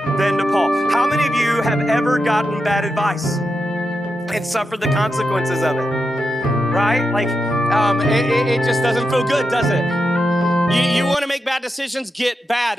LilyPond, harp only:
<<
  \new Staff \with { instrumentName = "Harp" } { \time 3/4 \key c \dorian \tempo 4 = 113 <bes d' g'>2. | <a d' f'>2. | <a c' f'>2. | <c' ees'>2. |
<bes d' f'>2 <bes d' f'>4 | <c' ees'>2. | <a c' f'>2. | }
  \new Staff \with { instrumentName = "Harp" } { \clef bass \time 3/4 \key c \dorian g2 ees4 | f2 ees4 | f2. | c2. |
bes,2. | c2. | f2. | }
>>